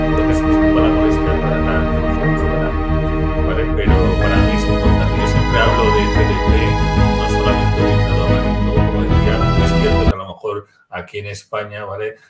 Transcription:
Already playing: sub bass D#1, cello section D#3, analog synth pad D#3 D#4 G4 D#5, french horn section D#4, viola section G4 D#5
0.13 analog synth bass D#2, synth pluck D#4
0.29 analog synth bass D#2, synth pluck D#3
0.45 analog synth bass D#2, synth pluck G3
0.61 analog synth bass D#2, synth pluck G3, grand piano A#6
0.78 analog synth bass D#2, synth pluck D#3
0.95 analog synth bass D#2
1.10 analog synth bass D#2, synth pluck D#4
1.27 analog synth bass D#2, synth pluck D#3, french horn section A#3
1.43 analog synth bass D#3
1.60 analog synth bass D#2
1.75 analog synth bass D#2, synth pluck D#4
1.92 analog synth bass D#2, synth pluck D#3
2.08 analog synth bass D#2, synth pluck G3
2.23 analog synth bass D#3, synth pluck A#3, grand piano A#6
2.40 analog synth bass D#2, synth pluck D#3
2.57 analog synth bass D#3, synth pluck A#3
2.73 analog synth bass D#2, synth pluck D#4
2.89 analog synth bass D#2, synth pluck D#3
3.06 analog synth bass D#2, synth pluck G3
3.22 analog synth bass D#2, synth pluck G3
3.38 analog synth bass D#2, synth pluck D#3
3.54 analog synth bass D#2
3.71 analog synth bass D#2, synth pluck D#4
3.86 double bass section G#1, sub bass G#1, cello section G#2, analog synth bass G#2, analog synth pad D#3 D#4 G#4 B4, synth pluck G#3, french horn section B3 G#4, viola section B3 D#4, violin section G#4 B4 D#5, taiko
4.03 cello section G#2, analog synth bass G#2, viola section G#3 B3, synth pluck G#4
4.19 double bass section G#1, cello section G#2, analog synth bass G#2, viola section B3, synth pluck G#4, grand piano G#6
4.35 analog synth bass G#2, cello section G#2, synth pluck G#3, viola section B3 D#4, taiko
4.52 analog synth bass G#3
4.68 cello section G#2, analog synth bass G#2, viola section B3, synth pluck G#4
4.84 double bass section G#1, analog synth bass G#2, cello section G#2, synth pluck G#3, viola section B3 D#4, taiko
5.00 cello section G#2, analog synth bass G#2, viola section G#3 B3, synth pluck G#4
5.17 double bass section G#1, cello section G#2, analog synth bass G#2, synth pluck G#3, viola section B3 D#4, violin section B5
5.33 analog synth bass G#2, cello section G#2, viola section G#3 B3, synth pluck B3
5.50 analog synth bass G#2
5.66 analog synth bass G#2, cello section G#2, synth pluck G#3, viola section B3 D#4
5.82 double bass section G#1, cello section G#2, analog synth bass G#3, viola section G#3 B3, synth pluck D#4
5.99 analog synth bass G#3
6.15 double bass section G#1, cello section G#2, analog synth bass G#2, synth pluck G#3, viola section B3 D#4, grand piano A#6, taiko
6.31 cello section G#2, viola section G#3 B3, analog synth bass G#3, synth pluck D#4
6.47 double bass section G#1, cello section G#2, analog synth bass G#2, synth pluck G#3, viola section B3 D#4, violin section G#5, taiko
6.64 cello section G#2, analog synth bass G#2, viola section G#3 B3, synth pluck G#4
6.80 double bass section G#1, cello section G#2, analog synth bass G#2, viola section B3, synth pluck G#4
6.96 cello section G#2, analog synth bass G#2, synth pluck G#3, viola section B3 D#4, taiko
7.13 analog synth bass G#3
7.29 analog synth bass G#2, cello section G#2, viola section B3, synth pluck G#4
7.45 double bass section G#1, cello section G#2, analog synth bass G#2, synth pluck G#3, viola section B3 D#4, taiko
7.63 cello section G#2, analog synth bass G#2, viola section G#3 B3
7.78 double bass section G#1, cello section G#2, analog synth bass G#2, synth pluck G#3, viola section B3 D#4, violin section D#5
7.95 cello section G#2, analog synth bass G#2, viola section G#3 B3, synth pluck B3
8.11 analog synth bass G#2
8.27 cello section G#2, analog synth bass G#2, synth pluck G#3, viola section B3 D#4
8.43 double bass section G#1, cello section G#2, viola section G#3 B3, analog synth bass G#3, synth pluck D#4
8.60 analog synth bass G#3
8.76 double bass section G#1, cello section G#2, analog synth bass G#2, synth pluck G#3, viola section B3 D#4, taiko
8.92 cello section G#2, viola section G#3 B3, analog synth bass G#3, synth pluck D#4
9.09 double bass section E1, sub bass E1, cello section E2, analog synth bass E2, synth pluck E3, analog synth pad G3 B3 E4 B4, viola section B3 E4, french horn section B3 G4, violin section G4 B4 E5, taiko
9.25 cello section E2, analog synth bass E2, viola section G3 B3, synth pluck E4
9.41 double bass section E1, cello section E2, analog synth bass E2, viola section B3, synth pluck E4, grand piano E6
9.57 analog synth bass E2, cello section E2, synth pluck E3, viola section B3 E4, taiko
9.75 analog synth bass E3
9.90 analog synth bass E2, cello section E2, viola section B3, synth pluck E4
10.06 double bass section E1, cello section E2, analog synth bass E2, synth pluck E3, viola section B3 E4, taiko

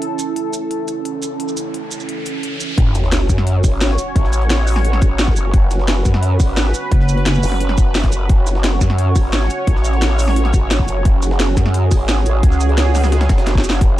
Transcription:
Already playing: analog synth pad C#4 E4 A4
0.02 closed hi-hat, riser
0.19 closed hi-hat, shaker
0.36 closed hi-hat
0.54 closed hi-hat, shaker
0.71 closed hi-hat
0.88 closed hi-hat, shaker
1.05 closed hi-hat
1.23 closed hi-hat, shaker
1.40 closed hi-hat
1.48 shaker
1.57 closed hi-hat, shaker
1.74 closed hi-hat
1.91 closed hi-hat, shaker
2.00 shaker
2.09 closed hi-hat
2.26 closed hi-hat, shaker
2.43 closed hi-hat
2.60 closed hi-hat, shaker
2.78 wobble bass F#1, analog synth pad C#4 F#4 C#5, kick, closed hi-hat, sub drop
2.95 snare, closed hi-hat, shaker
3.04 snare
3.12 snare, closed hi-hat
3.29 wobble bass F#2, kick, snare, closed hi-hat, shaker
3.38 snare
3.47 closed hi-hat
3.64 wobble bass G#1, kick, closed hi-hat, open hi-hat, shaker
3.81 snare, closed hi-hat
3.90 snare
3.98 closed hi-hat, shaker
4.16 wobble bass A1, kick, closed hi-hat
4.24 snare
4.33 closed hi-hat, shaker
4.42 closed hi-hat
4.50 snare, closed hi-hat
4.67 closed hi-hat, open hi-hat, shaker
4.76 snare
4.85 closed hi-hat
4.93 snare, closed hi-hat
5.02 wobble bass G#1, kick, closed hi-hat, shaker
5.19 snare, closed hi-hat
5.28 kick
5.36 wobble bass F#1, closed hi-hat, shaker
5.54 wobble bass F#1, analog synth pad B4, kick, closed hi-hat
5.71 snare, closed hi-hat, shaker
5.80 snare
5.88 snare, closed hi-hat
6.05 wobble bass F#2, kick, snare, closed hi-hat, shaker
6.14 snare
6.23 closed hi-hat
6.40 wobble bass G#1, kick, closed hi-hat, open hi-hat, shaker
6.57 snare, closed hi-hat
6.66 snare
6.74 closed hi-hat, shaker
6.92 wobble bass F#1, kick, closed hi-hat
7.00 snare
7.09 closed hi-hat, shaker
7.17 closed hi-hat
7.26 snare, closed hi-hat
7.35 shaker
7.43 wobble bass F#1, closed hi-hat, open hi-hat, shaker
7.52 snare
7.60 closed hi-hat
7.69 snare, closed hi-hat
7.78 kick, closed hi-hat, shaker
7.95 snare, closed hi-hat
7.99 snare, closed hi-hat
8.04 kick, snare, closed hi-hat
8.12 closed hi-hat, shaker
8.29 wobble bass F#1, analog synth pad C#5, kick, closed hi-hat
8.47 snare, closed hi-hat, shaker
8.55 snare
8.64 snare, closed hi-hat
8.81 wobble bass F#2, kick, snare, closed hi-hat, shaker
8.90 snare
8.98 closed hi-hat
9.16 wobble bass G#1, kick, closed hi-hat, open hi-hat, shaker
9.33 snare, closed hi-hat
9.42 snare
9.50 closed hi-hat, shaker
9.67 wobble bass A1, kick, closed hi-hat
9.76 snare
9.85 closed hi-hat, shaker
9.93 closed hi-hat
10.02 snare, closed hi-hat
10.19 closed hi-hat, open hi-hat, shaker
10.28 snare
10.36 closed hi-hat
10.45 snare, closed hi-hat
10.54 wobble bass G#1, kick, closed hi-hat, shaker
10.71 snare, closed hi-hat
10.79 kick
10.88 wobble bass F#1, closed hi-hat, shaker
11.05 wobble bass F#1, analog synth pad G#4, kick, closed hi-hat
11.23 snare, closed hi-hat, shaker
11.31 snare
11.40 snare, closed hi-hat
11.57 wobble bass F#2, kick, snare, closed hi-hat, shaker
11.66 snare
11.74 closed hi-hat
11.91 wobble bass G#1, kick, closed hi-hat, open hi-hat, shaker
12.09 snare, closed hi-hat
12.17 snare
12.26 wobble bass A1, closed hi-hat, shaker
12.43 wobble bass C#2, kick, closed hi-hat
12.52 snare, shaker
12.60 closed hi-hat, shaker
12.69 closed hi-hat
12.78 snare, closed hi-hat
12.95 snare, closed hi-hat, open hi-hat, shaker
13.04 snare, shaker
13.12 snare, closed hi-hat
13.21 snare, closed hi-hat
13.29 wobble bass F#1, kick, snare, closed hi-hat, shaker
13.38 snare, closed hi-hat
13.47 snare, closed hi-hat
13.55 kick, snare
13.64 snare, closed hi-hat, shaker
13.70 snare, closed hi-hat
13.81 wobble bass F#1, analog synth pad B4, kick, closed hi-hat

